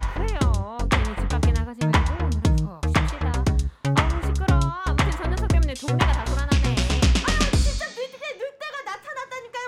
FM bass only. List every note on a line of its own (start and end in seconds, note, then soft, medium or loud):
0.00 0.11 F#1 loud
0.16 0.36 F#1 loud
0.41 0.61 F#2 loud
0.79 0.90 F#1 medium
0.92 1.02 F#2 medium
1.17 1.28 F#1 medium
1.30 1.41 D2 loud
1.43 1.63 D#2 loud
1.81 1.91 D#3 loud
1.94 2.14 D#2 medium
2.20 2.40 D#2 medium
2.45 2.65 D#3 medium
2.83 2.93 D#2 medium
2.96 3.06 D#3 medium
3.21 3.31 D#2 medium
3.34 3.44 C2 loud
3.47 3.67 C#2 loud
3.85 3.95 C#3 loud
3.98 4.18 C#2 loud
4.23 4.43 C#2 medium
4.48 4.69 C#3 loud
4.86 4.96 C#2 medium
4.99 5.09 C#3 medium
5.24 5.35 B1 loud
5.37 5.47 A#1 medium
5.50 5.70 B1 loud
5.88 5.98 B2 loud
6.01 6.21 B1 loud
6.26 6.46 B1 medium
6.64 6.74 B2 medium
6.77 6.87 B1 medium
6.90 7.00 C#2 medium
7.02 7.13 B1 medium
7.28 7.48 F1 loud
7.53 7.77 F#1 loud